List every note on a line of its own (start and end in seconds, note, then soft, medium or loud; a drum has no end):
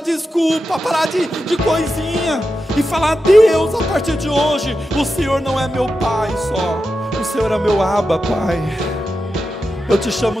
0.49 snare medium
0.63 snare medium
0.77 snare medium
0.91 snare medium
1.04 snare medium
1.18 snare medium
1.32 snare loud
1.46 snare medium
1.59 1.79 A1 medium
1.59 1.81 A3 loud
1.59 1.81 E4 medium
1.59 1.81 G#4 medium
1.59 1.81 C#5 loud
1.59 kick loud
1.59 snare loud
1.59 crash medium
1.86 2.27 G#1 medium
1.86 2.09 A3 medium
1.86 2.09 E4 medium
1.86 2.09 G#4 medium
1.86 2.09 C#5 medium
1.86 kick loud
1.86 closed hi-hat medium
2.14 2.58 A3 medium
2.14 2.58 E4 medium
2.14 2.58 G#4 medium
2.14 2.21 C5 medium
2.14 snare loud
2.14 closed hi-hat medium
2.20 2.61 C#5 medium
2.42 2.62 G#1 medium
2.42 closed hi-hat medium
2.69 2.90 A1 medium
2.69 3.13 A3 medium
2.69 3.13 E4 medium
2.69 3.13 G#4 medium
2.69 3.13 C#5 medium
2.69 kick medium
2.69 snare loud
2.69 closed hi-hat medium
2.84 snare soft
2.97 3.38 G#1 medium
2.97 kick medium
2.97 closed hi-hat medium
3.24 3.69 A3 medium
3.24 3.69 E4 medium
3.24 3.69 G#4 medium
3.24 3.69 C#5 loud
3.24 snare loud
3.24 closed hi-hat medium
3.53 3.73 F1 medium
3.53 closed hi-hat medium
3.79 4.00 F#1 loud
3.79 4.02 A#3 medium
3.79 4.02 E4 loud
3.79 4.02 F#4 medium
3.79 4.02 C#5 loud
3.79 kick loud
3.79 snare loud
3.79 closed hi-hat medium
4.08 4.48 A#1 medium
4.08 4.30 A#3 medium
4.08 4.30 E4 medium
4.08 4.30 F#4 medium
4.08 4.30 C#5 medium
4.08 kick medium
4.08 closed hi-hat medium
4.35 4.80 A#3 medium
4.35 4.80 E4 medium
4.35 4.80 F#4 medium
4.35 4.80 C#5 medium
4.35 snare loud
4.35 closed hi-hat medium
4.63 4.83 C#2 medium
4.63 closed hi-hat medium
4.91 5.11 A#1 medium
4.91 5.35 A#3 medium
4.91 5.35 E4 medium
4.91 5.35 F#4 medium
4.91 5.17 C#5 medium
4.91 kick medium
4.91 snare loud
4.91 closed hi-hat medium
5.06 snare soft
5.18 5.38 F#1 medium
5.18 5.32 C#5 medium
5.18 kick medium
5.18 closed hi-hat medium
5.32 5.45 A#4 medium
5.46 5.67 G1 medium
5.46 5.59 C#5 medium
5.46 snare medium
5.59 5.73 E5 medium
5.59 high tom medium
5.73 5.94 G#1 medium
5.73 6.04 F#4 medium
5.73 5.87 F#5 medium
5.73 mid tom medium
5.87 6.14 E5 medium
5.87 floor tom medium
6.01 6.32 A1 medium
6.01 6.45 A3 medium
6.01 6.45 E4 medium
6.01 6.45 G#4 medium
6.01 6.32 G#4 medium
6.01 6.45 C#5 medium
6.01 kick loud
6.01 snare loud
6.01 closed hi-hat medium
6.29 6.57 B4 loud
6.29 kick medium
6.29 closed hi-hat medium
6.43 6.53 C#2 medium
6.56 6.78 E2 medium
6.56 7.01 A3 medium
6.56 7.01 E4 medium
6.56 7.01 G#4 medium
6.56 6.87 A4 medium
6.56 7.01 C#5 medium
6.56 snare loud
6.56 closed hi-hat medium
6.84 7.15 A2 medium
6.84 7.13 C#5 medium
6.84 closed hi-hat medium
7.12 7.56 A3 medium
7.12 7.56 E4 medium
7.12 7.56 G#4 medium
7.12 7.56 C#5 medium
7.12 7.44 C#5 medium
7.12 kick medium
7.12 snare loud
7.12 closed hi-hat medium
7.27 snare soft
7.40 7.50 A1 medium
7.40 7.71 B4 medium
7.40 kick medium
7.40 closed hi-hat medium
7.55 7.65 E2 medium
7.68 7.88 C#2 medium
7.68 8.12 A3 medium
7.68 8.12 E4 medium
7.68 8.12 G#4 medium
7.68 7.99 A4 medium
7.68 8.12 C#5 medium
7.68 snare loud
7.68 closed hi-hat medium
7.96 8.16 F1 medium
7.96 9.08 F#4 medium
7.96 closed hi-hat medium
8.23 8.54 F#1 medium
8.23 8.67 A#3 medium
8.23 8.67 E4 medium
8.23 8.67 F#4 medium
8.23 8.67 C#5 medium
8.23 kick loud
8.23 snare medium
8.23 closed hi-hat medium
8.51 kick medium
8.51 closed hi-hat medium
8.65 8.75 A#1 medium
8.78 9.00 C#2 medium
8.78 8.86 A3 medium
8.78 9.23 E4 medium
8.78 9.23 F#4 medium
8.78 9.23 C#5 loud
8.78 snare loud
8.78 closed hi-hat medium
8.86 9.27 A#3 medium
9.06 9.37 F#2 medium
9.06 closed hi-hat medium
9.34 9.78 A#3 medium
9.34 9.79 E4 medium
9.34 9.79 F#4 medium
9.34 9.78 C#5 medium
9.34 kick medium
9.34 snare loud
9.34 closed hi-hat medium
9.49 snare soft
9.62 9.73 E2 medium
9.62 kick medium
9.62 closed hi-hat medium
9.76 10.07 C#2 medium
9.89 10.33 A#3 medium
9.89 10.33 E4 medium
9.89 10.33 F#4 medium
9.89 10.33 C#5 loud
9.89 snare loud
9.89 closed hi-hat medium
10.17 10.33 A#1 medium
10.17 10.33 F#4 medium
10.17 closed hi-hat medium